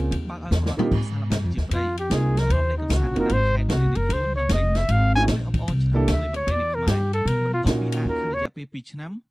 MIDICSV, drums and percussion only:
0, 0, Header, 1, 2, 480
1, 0, Start_track
1, 0, Key_signature, -4, "major"
1, 0, Tempo, 397088
1, 1106, Time_signature, 4, 2, 24, 8
1, 10222, End_track
2, 0, Start_track
2, 0, Title_t, "Drums"
2, 144, Note_on_c, 9, 51, 68
2, 265, Note_off_c, 9, 51, 0
2, 622, Note_on_c, 9, 44, 67
2, 623, Note_on_c, 9, 38, 63
2, 743, Note_off_c, 9, 44, 0
2, 744, Note_off_c, 9, 38, 0
2, 795, Note_on_c, 9, 38, 70
2, 916, Note_off_c, 9, 38, 0
2, 953, Note_on_c, 9, 43, 96
2, 1073, Note_off_c, 9, 43, 0
2, 1106, Note_on_c, 9, 36, 72
2, 1108, Note_on_c, 9, 49, 79
2, 1227, Note_off_c, 9, 36, 0
2, 1229, Note_off_c, 9, 49, 0
2, 1588, Note_on_c, 9, 44, 68
2, 1588, Note_on_c, 9, 51, 74
2, 1589, Note_on_c, 9, 38, 69
2, 1709, Note_off_c, 9, 44, 0
2, 1709, Note_off_c, 9, 51, 0
2, 1710, Note_off_c, 9, 38, 0
2, 1898, Note_on_c, 9, 38, 38
2, 2019, Note_off_c, 9, 38, 0
2, 2068, Note_on_c, 9, 51, 73
2, 2189, Note_off_c, 9, 51, 0
2, 2386, Note_on_c, 9, 51, 53
2, 2507, Note_off_c, 9, 51, 0
2, 2547, Note_on_c, 9, 44, 60
2, 2547, Note_on_c, 9, 51, 74
2, 2549, Note_on_c, 9, 38, 77
2, 2668, Note_off_c, 9, 44, 0
2, 2668, Note_off_c, 9, 51, 0
2, 2670, Note_off_c, 9, 38, 0
2, 2865, Note_on_c, 9, 51, 55
2, 2867, Note_on_c, 9, 38, 47
2, 2986, Note_off_c, 9, 51, 0
2, 2988, Note_off_c, 9, 38, 0
2, 3024, Note_on_c, 9, 51, 72
2, 3144, Note_off_c, 9, 51, 0
2, 3506, Note_on_c, 9, 44, 63
2, 3506, Note_on_c, 9, 51, 72
2, 3507, Note_on_c, 9, 38, 69
2, 3627, Note_off_c, 9, 44, 0
2, 3627, Note_off_c, 9, 51, 0
2, 3628, Note_off_c, 9, 38, 0
2, 3818, Note_on_c, 9, 51, 51
2, 3939, Note_off_c, 9, 51, 0
2, 3981, Note_on_c, 9, 51, 72
2, 4102, Note_off_c, 9, 51, 0
2, 4467, Note_on_c, 9, 44, 51
2, 4467, Note_on_c, 9, 51, 70
2, 4468, Note_on_c, 9, 38, 76
2, 4587, Note_off_c, 9, 44, 0
2, 4587, Note_off_c, 9, 51, 0
2, 4589, Note_off_c, 9, 38, 0
2, 4777, Note_on_c, 9, 51, 51
2, 4898, Note_off_c, 9, 51, 0
2, 4954, Note_on_c, 9, 51, 76
2, 5075, Note_off_c, 9, 51, 0
2, 5430, Note_on_c, 9, 44, 68
2, 5430, Note_on_c, 9, 51, 76
2, 5431, Note_on_c, 9, 38, 76
2, 5551, Note_off_c, 9, 44, 0
2, 5551, Note_off_c, 9, 51, 0
2, 5552, Note_off_c, 9, 38, 0
2, 5739, Note_on_c, 9, 51, 54
2, 5741, Note_on_c, 9, 38, 49
2, 5860, Note_off_c, 9, 51, 0
2, 5861, Note_off_c, 9, 38, 0
2, 5905, Note_on_c, 9, 51, 69
2, 6026, Note_off_c, 9, 51, 0
2, 6379, Note_on_c, 9, 44, 63
2, 6379, Note_on_c, 9, 51, 83
2, 6380, Note_on_c, 9, 38, 90
2, 6500, Note_off_c, 9, 44, 0
2, 6500, Note_off_c, 9, 51, 0
2, 6501, Note_off_c, 9, 38, 0
2, 6695, Note_on_c, 9, 36, 64
2, 6695, Note_on_c, 9, 51, 55
2, 6816, Note_off_c, 9, 36, 0
2, 6816, Note_off_c, 9, 51, 0
2, 6861, Note_on_c, 9, 51, 73
2, 6982, Note_off_c, 9, 51, 0
2, 7345, Note_on_c, 9, 44, 58
2, 7345, Note_on_c, 9, 51, 84
2, 7346, Note_on_c, 9, 38, 70
2, 7466, Note_off_c, 9, 44, 0
2, 7466, Note_off_c, 9, 51, 0
2, 7467, Note_off_c, 9, 38, 0
2, 7664, Note_on_c, 9, 51, 54
2, 7784, Note_off_c, 9, 51, 0
2, 7827, Note_on_c, 9, 51, 71
2, 7948, Note_off_c, 9, 51, 0
2, 8308, Note_on_c, 9, 44, 64
2, 8308, Note_on_c, 9, 51, 89
2, 8310, Note_on_c, 9, 38, 81
2, 8429, Note_off_c, 9, 44, 0
2, 8429, Note_off_c, 9, 51, 0
2, 8431, Note_off_c, 9, 38, 0
2, 8620, Note_on_c, 9, 51, 52
2, 8740, Note_off_c, 9, 51, 0
2, 8791, Note_on_c, 9, 51, 75
2, 8912, Note_off_c, 9, 51, 0
2, 9266, Note_on_c, 9, 44, 69
2, 9266, Note_on_c, 9, 51, 74
2, 9268, Note_on_c, 9, 38, 79
2, 9387, Note_off_c, 9, 44, 0
2, 9387, Note_off_c, 9, 51, 0
2, 9389, Note_off_c, 9, 38, 0
2, 9575, Note_on_c, 9, 51, 80
2, 9696, Note_off_c, 9, 51, 0
2, 10222, End_track
0, 0, End_of_file